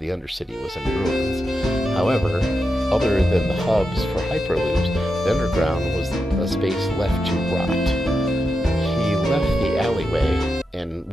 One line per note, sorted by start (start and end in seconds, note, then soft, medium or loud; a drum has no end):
0.49 0.70 A#4 medium
0.69 1.06 A4 medium
0.85 1.59 D2 medium
0.85 1.61 D3 soft
0.85 1.02 C4 medium
0.85 1.02 F4 medium
0.85 1.02 G4 medium
0.85 kick soft
0.85 closed hi-hat soft
1.04 1.60 C4 medium
1.04 1.60 F4 soft
1.04 1.60 G4 medium
1.04 1.42 C5 medium
1.04 cross-stick medium
1.04 closed hi-hat soft
1.24 closed hi-hat soft
1.44 1.87 C5 medium
1.44 kick soft
1.44 closed hi-hat soft
1.63 1.81 A1 medium
1.63 2.39 A3 soft
1.63 2.16 C4 soft
1.63 2.16 F4 soft
1.63 2.16 G4 soft
1.63 kick soft
1.63 cross-stick medium
1.63 closed hi-hat soft
1.82 2.19 A1 medium
1.82 2.03 D5 medium
1.82 closed hi-hat soft
2.02 2.21 C5 medium
2.02 closed hi-hat soft
2.22 2.40 G2 medium
2.22 2.63 C5 medium
2.22 kick soft
2.22 closed hi-hat soft
2.41 3.15 C2 medium
2.41 3.18 C4 medium
2.41 2.97 D#4 soft
2.41 2.97 A#4 soft
2.41 2.97 D5 medium
2.41 kick medium
2.41 cross-stick medium
2.41 closed hi-hat soft
2.60 3.03 D5 loud
2.60 closed hi-hat soft
2.80 closed hi-hat soft
2.99 3.55 D#4 medium
2.99 3.55 A4 medium
2.99 3.61 C5 medium
2.99 3.55 D5 medium
2.99 kick soft
2.99 cross-stick medium
2.99 closed hi-hat soft
3.19 3.37 F2 medium
3.19 3.95 F3 medium
3.19 kick medium
3.19 closed hi-hat soft
3.39 3.75 C2 medium
3.39 closed hi-hat soft
3.57 3.84 D#4 soft
3.57 3.84 A4 soft
3.57 3.81 A#4 medium
3.57 3.84 D5 medium
3.57 cross-stick soft
3.57 closed hi-hat soft
3.77 3.96 C2 medium
3.77 4.17 A4 medium
3.77 kick soft
3.77 closed hi-hat soft
3.96 4.71 A#1 medium
3.96 4.73 A#3 soft
3.96 4.52 D4 medium
3.96 4.52 A4 soft
3.96 4.52 C5 soft
3.96 kick medium
3.96 closed hi-hat soft
4.16 4.54 C5 medium
4.16 cross-stick medium
4.16 closed hi-hat soft
4.36 closed hi-hat soft
4.56 4.92 D4 medium
4.56 4.92 A4 medium
4.56 4.98 C5 medium
4.56 4.92 C5 medium
4.56 kick soft
4.56 closed hi-hat soft
4.75 4.93 F2 medium
4.75 5.52 F3 soft
4.75 kick medium
4.75 cross-stick medium
4.75 closed hi-hat soft
4.94 5.31 F2 medium
4.94 5.50 D4 medium
4.94 5.50 A4 medium
4.94 5.50 C5 medium
4.94 5.56 D5 medium
4.94 closed hi-hat soft
5.14 closed hi-hat soft
5.33 5.51 A#1 medium
5.33 kick soft
5.33 closed hi-hat soft
5.53 6.27 C2 medium
5.53 6.29 C3 medium
5.53 6.08 A#3 soft
5.53 6.08 C#4 soft
5.53 6.09 E4 soft
5.53 5.76 C#5 medium
5.53 kick soft
5.53 cross-stick medium
5.53 closed hi-hat soft
5.72 6.12 C5 medium
5.72 closed hi-hat soft
5.92 closed hi-hat soft
6.11 6.48 A#3 medium
6.11 6.48 C#4 medium
6.11 6.48 E4 medium
6.11 kick soft
6.11 cross-stick medium
6.11 closed hi-hat soft
6.30 6.49 G2 medium
6.30 7.07 G3 soft
6.30 kick soft
6.30 closed hi-hat soft
6.50 6.86 G2 medium
6.50 7.06 A#3 medium
6.50 7.06 C#4 medium
6.50 7.06 E4 medium
6.50 closed hi-hat soft
6.69 6.92 A#4 medium
6.69 cross-stick medium
6.69 closed hi-hat soft
6.89 7.07 C2 medium
6.89 7.32 A4 medium
6.89 kick soft
6.89 closed hi-hat soft
7.08 7.82 F2 medium
7.08 7.85 F3 soft
7.08 7.64 A3 soft
7.08 7.65 C4 soft
7.08 7.65 E4 medium
7.08 kick soft
7.08 closed hi-hat soft
7.28 7.68 C5 medium
7.28 cross-stick medium
7.28 closed hi-hat soft
7.47 closed hi-hat soft
7.67 8.03 A3 medium
7.67 8.03 C4 medium
7.67 8.03 E4 medium
7.67 8.09 C5 medium
7.67 kick soft
7.67 closed hi-hat soft
7.86 8.05 C2 medium
7.86 8.63 C3 soft
7.86 kick medium
7.86 cross-stick medium
7.86 closed hi-hat soft
8.05 8.42 C2 medium
8.05 8.61 A3 soft
8.05 8.61 C4 medium
8.05 8.61 E4 medium
8.05 8.29 D5 medium
8.05 closed hi-hat soft
8.26 8.46 C5 medium
8.26 closed hi-hat soft
8.45 8.63 F2 medium
8.45 8.87 C5 medium
8.45 kick soft
8.45 closed hi-hat soft
8.64 9.38 E2 medium
8.64 9.40 E3 medium
8.64 9.03 D4 soft
8.64 9.03 G4 soft
8.64 9.04 A#4 medium
8.64 kick medium
8.64 cross-stick soft
8.64 closed hi-hat soft
8.84 9.26 D5 loud
8.84 closed hi-hat soft
9.04 closed hi-hat soft
9.23 9.59 C#4 medium
9.23 9.59 G4 medium
9.23 9.59 A#4 medium
9.23 9.84 C#5 medium
9.23 kick soft
9.23 cross-stick medium
9.23 closed hi-hat soft
9.42 9.61 A1 medium
9.42 10.18 A3 soft
9.42 kick medium
9.42 closed hi-hat soft
9.62 9.98 E2 medium
9.62 10.17 C#4 medium
9.62 10.17 G4 medium
9.62 10.17 A#4 medium
9.62 closed hi-hat soft
9.81 10.04 A#4 medium
9.81 cross-stick medium
9.81 closed hi-hat soft
10.01 10.19 A1 medium
10.01 10.44 A4 medium
10.01 kick soft
10.01 closed hi-hat soft
10.20 10.62 D2 medium
10.20 10.62 D3 soft
10.20 10.62 C4 medium
10.20 10.62 F4 medium
10.20 10.62 G4 medium
10.20 kick medium
10.20 closed hi-hat soft
10.39 10.62 C5 loud
10.39 cross-stick medium
10.39 closed hi-hat soft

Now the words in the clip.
the undercity was in ruins. However, other than the hubs for hyperloops, the underground was a space left to rot. He left the alleyway and